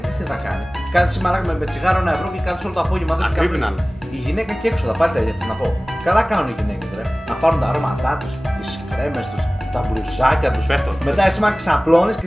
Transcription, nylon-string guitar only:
0.28 0.35 G#3 medium
0.28 0.36 C#4 medium
0.28 0.36 F4 medium
0.41 0.61 G#3 medium
0.41 0.62 C#4 medium
0.41 0.62 F4 medium
0.75 0.96 G#3 medium
0.75 0.96 C#4 medium
0.75 0.96 D#4 medium
1.10 1.24 G#3 medium
1.10 1.24 C#4 medium
1.10 1.24 F4 medium
1.33 1.54 G#3 medium
1.33 1.54 C#4 medium
1.33 1.55 F4 medium
1.67 1.91 G#3 medium
1.67 1.91 C#4 medium
1.67 1.92 F4 medium
2.14 2.22 A#3 medium
2.14 2.22 C#4 medium
2.14 2.22 F#4 medium
2.26 2.47 A#3 medium
2.26 2.48 C#4 medium
2.26 2.48 F#4 medium
2.60 2.82 A#3 medium
2.60 2.82 C#4 medium
2.60 2.83 F#4 medium
2.95 3.10 A#3 medium
2.95 3.10 C#4 medium
2.95 3.10 F#4 loud
3.20 3.41 A#3 medium
3.20 3.41 C#4 medium
3.20 3.41 E4 medium
3.55 3.78 A#3 medium
3.55 3.78 C#4 medium
3.55 3.79 F#4 loud
4.02 4.09 B3 medium
4.02 4.09 D4 medium
4.02 4.09 F#4 loud
4.15 4.35 B3 medium
4.15 4.35 D4 medium
4.15 4.36 F#4 loud
4.49 4.70 B3 medium
4.49 4.70 D4 medium
4.49 4.70 E4 medium
4.85 4.98 B3 medium
4.85 4.98 D4 medium
4.85 4.99 F#4 medium
5.08 5.28 B3 medium
5.08 5.29 D4 medium
5.08 5.29 E4 medium
5.42 5.65 B3 medium
5.42 5.65 D4 medium
5.42 5.66 F#4 medium
5.89 5.96 B3 medium
5.89 5.96 E4 medium
5.89 5.96 G4 medium
6.00 6.21 B3 medium
6.00 6.21 E4 medium
6.00 6.21 G4 medium
6.34 6.56 B3 medium
6.34 6.56 E4 medium
6.34 6.56 G4 medium
6.68 6.83 B3 medium
6.68 6.83 E4 medium
6.68 6.84 A#4 medium
6.92 7.14 B3 medium
6.92 7.14 E4 medium
6.92 7.14 G4 medium
7.26 7.50 B3 medium
7.26 7.50 E4 medium
7.26 7.51 G4 loud
7.74 7.81 C4 medium
7.74 7.82 E4 medium
7.74 7.82 G4 loud
7.86 8.07 C4 medium
7.86 8.07 E4 medium
7.86 8.07 G4 medium
8.21 8.42 C4 medium
8.21 8.42 E4 medium
8.21 8.43 G4 medium
8.55 8.70 C4 medium
8.55 8.70 E4 medium
8.55 8.70 G4 medium
8.80 9.01 C4 medium
8.80 9.01 E4 medium
8.80 9.01 G4 medium
9.14 9.37 C4 medium
9.14 9.38 E4 medium
9.14 9.38 F#4 medium
9.60 9.68 A#3 medium
9.60 9.68 C#4 medium
9.60 9.69 F#4 medium
9.72 9.94 A#3 medium
9.72 9.94 C#4 medium
9.72 9.94 E4 medium
10.07 10.28 A#3 medium
10.07 10.29 C#4 medium
10.07 10.29 E4 medium
10.42 10.56 A#3 medium
10.42 10.57 C#4 medium
10.42 10.57 F#4 medium
10.66 10.87 A#3 medium
10.66 10.87 C#4 medium
10.66 10.88 E4 medium
10.99 11.24 A#3 medium
10.99 11.24 C#4 medium
10.99 11.24 F#4 loud
11.48 11.55 B3 medium
11.48 11.55 D4 medium
11.48 11.56 F#4 medium
11.59 11.73 B3 medium
11.59 11.74 D4 medium
11.59 11.74 E4 medium
11.82 12.18 B3 medium
11.82 12.18 D4 medium
11.82 12.18 F#4 medium

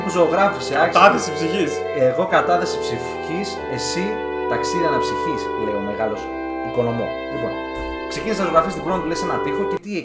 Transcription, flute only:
0.00 0.63 A5 medium
0.94 1.82 F#5 medium
1.83 2.30 E5 medium
2.28 3.16 A5 medium
3.15 3.59 G5 medium
3.58 4.45 A5 medium
4.43 5.87 B5 medium
6.14 7.08 G5 medium
7.06 7.54 E5 medium
7.53 8.44 A5 medium
8.43 8.89 G5 medium
8.88 9.76 B5 medium

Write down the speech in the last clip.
που ζωγράφησε, άρχισε- Κατάθεση ψυχής. εγώ κατάθεση ψυχής, εσύ ταξίδι αναψυχής, λέει ο μεγάλος οικονομό. Λοιπόν, ξεκίνησε να ζωγραφίσει την πρώτη του, λέει σε ένα τοίχο και τι